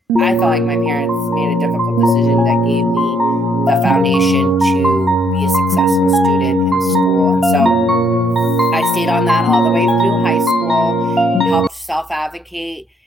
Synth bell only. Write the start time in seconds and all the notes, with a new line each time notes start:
0.16 A#5
0.39 C#6
0.86 A#5
1.09 C6
1.32 A#5
1.79 C6
2.03 A#5
2.38 G#5
2.50 A#5
2.97 C6
3.20 A#5
3.67 F5
3.90 A#5
4.14 C#6
4.61 A#5
4.84 C6
5.07 A#5
5.54 C6
5.78 A#5
6.13 G#5
6.25 A#5
6.72 C6
6.95 A#5
7.43 F5
7.66 A#5
7.89 C#6
8.36 A#5
8.59 C6
8.82 A#5
9.29 C6
9.53 A#5
9.88 G#5
10.00 A#5
10.47 C6
10.70 A#5
11.17 F5
11.40 A#5
11.64 C#6